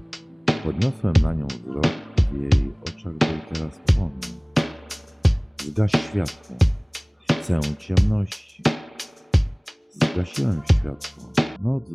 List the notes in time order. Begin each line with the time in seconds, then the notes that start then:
0.13 closed hi-hat
0.48 snare, closed hi-hat
0.82 closed hi-hat
1.15 kick, closed hi-hat
1.50 closed hi-hat
1.83 snare, closed hi-hat
2.18 kick, closed hi-hat
2.52 kick, closed hi-hat
2.87 closed hi-hat
3.21 snare, closed hi-hat
3.55 closed hi-hat
3.87 kick, closed hi-hat, shaker
4.22 closed hi-hat, shaker
4.56 snare, closed hi-hat, shaker
4.90 closed hi-hat, shaker
5.07 shaker
5.24 kick, closed hi-hat, shaker
5.59 closed hi-hat, shaker
5.76 shaker
5.92 snare, closed hi-hat, shaker
6.26 closed hi-hat, shaker
6.43 shaker
6.60 kick, closed hi-hat, shaker
6.94 closed hi-hat, shaker
7.28 snare, closed hi-hat, shaker
7.62 closed hi-hat, shaker
7.80 shaker
7.97 kick, closed hi-hat, shaker
8.32 closed hi-hat, shaker
8.49 shaker
8.64 snare, closed hi-hat, shaker
9.00 closed hi-hat, shaker
9.16 shaker
9.33 kick, closed hi-hat, shaker
9.66 closed hi-hat, shaker
10.00 snare, closed hi-hat, shaker
10.34 closed hi-hat, shaker
10.51 shaker
10.67 kick, closed hi-hat, shaker
11.01 closed hi-hat, shaker
11.19 shaker
11.35 snare, closed hi-hat, shaker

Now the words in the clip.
Podniosłem na nią wzrok, w jej oczach był teraz płomień. Zgaś światło. Chcę ciemności. Zgasiłem światło. Noc